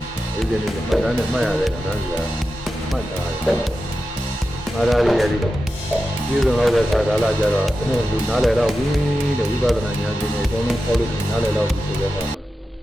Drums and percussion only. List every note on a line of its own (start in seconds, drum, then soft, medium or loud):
0.17 crash medium
0.42 kick medium
0.42 crash medium
0.67 snare loud
0.67 crash medium
0.92 kick medium
0.92 crash medium
1.18 crash medium
1.43 crash medium
1.67 kick loud
1.67 crash medium
1.92 crash medium
2.17 crash medium
2.42 kick medium
2.42 crash medium
2.66 snare loud
2.66 crash medium
2.80 snare soft
2.91 kick medium
2.91 crash medium
3.16 crash medium
3.42 crash medium
3.67 kick loud
3.67 crash medium
3.92 crash medium
4.17 crash medium
4.42 kick medium
4.42 crash medium
4.67 snare loud
4.67 crash medium
4.80 snare soft
4.92 kick medium
4.92 crash medium
5.18 snare medium
5.30 high tom medium
5.42 mid tom medium
5.54 floor tom medium
5.67 kick loud
5.67 crash loud
5.67 crash medium
5.93 crash medium
6.17 crash medium
6.42 kick medium
6.42 crash medium
6.67 snare loud
6.67 crash medium
6.92 kick medium
6.92 crash medium
7.18 crash medium
7.43 crash medium
7.68 kick loud
7.68 crash medium
7.94 crash medium
8.19 crash medium
8.44 kick medium
8.44 crash medium
8.69 snare loud
8.69 crash medium
8.83 snare soft
8.94 kick medium
8.94 crash medium
9.20 crash medium
9.45 crash medium
9.69 kick loud
9.69 crash medium
9.94 crash medium
10.20 crash medium
10.44 kick medium
10.44 crash medium
10.70 snare loud
10.70 crash medium
10.83 snare soft
10.94 kick medium
10.94 crash medium
11.20 crash medium
11.45 crash medium
11.69 kick loud
11.69 crash medium
11.94 crash medium
12.21 crash medium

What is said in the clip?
အေးစင်းနေမှတ်သားနဲ့မှတ်ရတယ်တော့နော်ဒီကမှတ်ထားရတယ်မာရာရီအဲဒီတော့ပြည်စုံတော့တဲ့ခါကာလကျတော့လူနားလည်တော့ပြီတဲ့ဝိပဿနာဉာဏ်ရှင်တွေအကုန်လုံးဟောလို့ရှိရင်နားလည်တော့ပြီဆိုတဲ့အခါမှာ